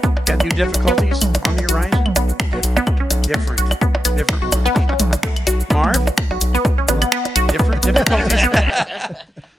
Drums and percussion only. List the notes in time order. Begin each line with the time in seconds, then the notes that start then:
0.03 kick, cabasa
0.17 percussion blips
0.27 closed hi-hat, cabasa
0.40 cabasa, claves, percussion blips
0.51 finger snap, kick, cabasa
0.74 closed hi-hat, cabasa, percussion blips
0.87 cabasa
0.98 kick, cabasa, percussion blips
1.21 closed hi-hat, mid tom, cabasa, claves
1.34 closed hi-hat, cabasa, percussion blips
1.45 finger snap, kick, cabasa
1.58 closed hi-hat, percussion blips
1.69 closed hi-hat, cabasa
1.82 cabasa
1.92 kick, cabasa, percussion blips
2.06 mid tom, claves
2.16 closed hi-hat, cabasa, percussion blips
2.29 cabasa
2.40 finger snap, kick, cabasa
2.53 percussion blips
2.63 closed hi-hat, cabasa
2.77 cabasa, percussion blips
2.87 kick, cabasa, claves
3.11 closed hi-hat, cabasa, percussion blips
3.24 closed hi-hat, cabasa
3.34 finger snap, kick, cabasa, percussion blips
3.47 closed hi-hat
3.58 closed hi-hat, cabasa
3.71 cabasa, claves, percussion blips
3.81 kick, cabasa
3.95 percussion blips
4.05 closed hi-hat, cabasa
4.18 cabasa
4.29 finger snap, kick, cabasa, percussion blips
4.52 closed hi-hat, cabasa, claves, percussion blips
4.66 cabasa
4.76 kick, cabasa
4.89 percussion blips
4.99 closed hi-hat, mid tom, cabasa
5.13 closed hi-hat, cabasa, percussion blips
5.23 finger snap, kick, cabasa
5.36 closed hi-hat, claves
5.47 closed hi-hat, cabasa, percussion blips
5.60 cabasa
5.70 kick, cabasa, percussion blips
5.84 mid tom
5.94 closed hi-hat, cabasa
6.07 cabasa, percussion blips
6.17 finger snap, kick, cabasa, claves
6.31 percussion blips
6.41 closed hi-hat, cabasa
6.55 cabasa
6.65 kick, cabasa, percussion blips
6.88 closed hi-hat, cabasa, percussion blips
7.02 closed hi-hat, cabasa, claves
7.12 finger snap, cabasa
7.25 closed hi-hat, percussion blips
7.36 closed hi-hat, cabasa
7.49 cabasa, percussion blips
7.59 kick, cabasa
7.73 percussion blips
7.83 closed hi-hat, cabasa
7.96 cabasa, claves, percussion blips
8.06 finger snap, kick, cabasa
8.30 closed hi-hat, cabasa, percussion blips
8.44 cabasa
8.54 kick, cabasa, percussion blips